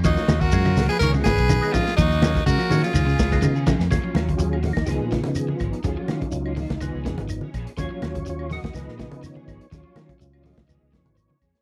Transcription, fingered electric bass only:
\new Staff \with { instrumentName = "Fingered electric bass" } { \clef bass \time 4/4 \key ees \minor \tempo 4 = 124 ees,16 r16 ees,8 ges,8 des,16 r16 des,8 aes,,16 ces,8 r8. | ees,4 des16 r16 ees16 r16 des,8 des,8 des8. f,16 | ees,16 r16 ees,8 ees,8. ees,16 des,16 bes,8 des8 r16 aes,,16 r16 | ees,16 r16 ees16 r16 des,8. des,16 des,16 des,16 f,16 aes,,8 r16 bes,,16 r16 |
ees,16 r16 ees,8 ees,8. ees,16 des,16 bes,8 des8 r16 aes,,16 r16 | ees,16 r16 ees16 r16 des,8. des,16 des,16 des,16 f,16 aes,,8 r16 f,16 r16 | }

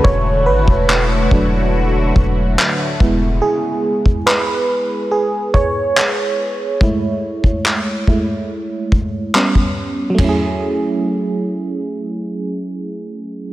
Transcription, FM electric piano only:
<<
  \new Staff \with { instrumentName = "FM electric piano" } { \time 4/4 \key fis \minor \tempo 4 = 71 cis''8 b'4. r2 | gis'4 b'4 gis'8 cis''4.~ | cis''2. r4 | <fis a cis' e' gis'>1 | }
  \new Staff \with { instrumentName = "FM electric piano" } { \time 4/4 \key fis \minor r4. <fis a d'>8 r4. <gis b e'>8~ | <gis b e'>4 r2. | <gis a e'>8 r4 <gis a e'>8 r4 <g b cis'>4 | r1 | }
>>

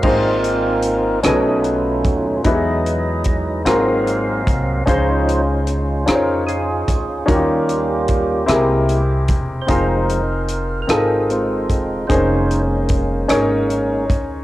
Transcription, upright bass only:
\new Staff \with { instrumentName = "Upright bass" } { \clef bass \time 6/8 \key aes \major \tempo 4. = 50 aes,,4. b,,4 dis,8 | e,4. aes,,4 c,8 | des,4. f,4 d,8 | ees,4. c,4 e,,8 |
f,,4. aes,,4 fes,,8 | f,,4. aes,,4 d,8 | }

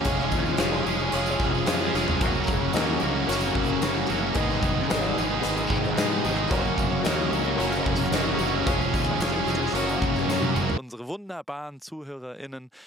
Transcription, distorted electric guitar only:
\new Staff \with { instrumentName = "Distorted electric guitar" } { \time 4/4 \key fis \major \tempo 4 = 111 <eis gis cis' gis'>4 <eis gis cis' gis'>8 <eis gis cis' gis'>8 <eis gis cis' gis'>4 <eis gis cis' gis'>8 <eis gis cis' gis'>8 | <fis, cis fis ais cis' fis'>4 <fis, cis fis ais cis' fis'>8 <fis, cis fis ais cis' fis'>8 <fis, cis fis ais cis' fis'>4 <fis, cis fis ais cis' fis'>8 <fis, cis fis ais cis' fis'>8 | <gis, dis gis b dis' gis'>4 <gis, dis gis b dis' gis'>8 <gis, dis gis b dis' gis'>8 <gis, dis gis b dis' gis'>4 <gis, dis gis b dis' gis'>8 <gis, dis gis b dis' gis'>8 | <fis, cis fis ais cis' fis'>4 <fis, cis fis ais cis' fis'>8 <fis, cis fis ais cis' fis'>8 <fis, cis fis ais cis' fis'>4 <fis, cis fis ais cis' fis'>8 <fis, cis fis ais cis' fis'>8 |
<eis gis cis' gis'>4 <eis gis cis' gis'>8 <eis gis cis' gis'>8 <fis, cis fis ais cis' fis'>4 <fis, cis fis ais cis' fis'>8 <fis, cis fis ais cis' fis'>8 | }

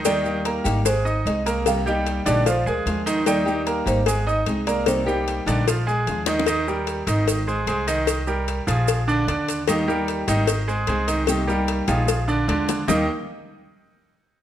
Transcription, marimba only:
\new Staff \with { instrumentName = "Marimba" } { \time 4/4 \key ees \major \tempo 4 = 150 d''4. r8 c''4 ees''4 | f''8 ees''4 d''8 c''8 bes'4 r8 | d''4. c''4 ees''4 d''8 | c''8 bes'2. r8 |
r1 | r1 | r1 | r1 |
r1 | }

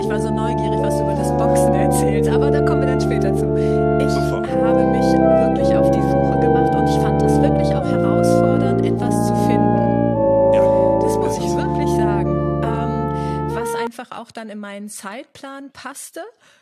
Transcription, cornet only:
\new Staff \with { instrumentName = "Cornet" } { \time 6/8 \key d \minor \tempo 4. = 53 a''4. aes''8. g''8 r16 | f''4. f''4. | g''4. g''4.~ | g''4. f''4. |
aes''4. a''4. | a''4 d''8 a'4 bes'8 | }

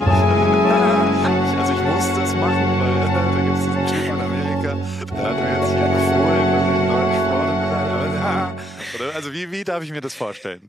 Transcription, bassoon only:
\new Staff \with { instrumentName = "Bassoon" } { \time 4/4 \key fis \minor \tempo 4 = 46 cis'8 cis'8 cis'8 cis'8 cis'8 cis'8 cis'8 cis'8 | a1 | }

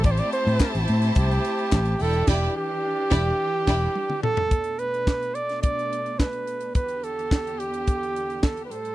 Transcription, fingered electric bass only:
\new Staff \with { instrumentName = "Fingered electric bass" } { \clef bass \time 4/4 \key e \phrygian \tempo 4 = 107 a,,8 r16 a,16 r16 a,,16 a,8 c,8 r8 a,,8 e,,8 | e,,8 r4 e,,8 r8 e,,8 r4 | r1 | r1 | }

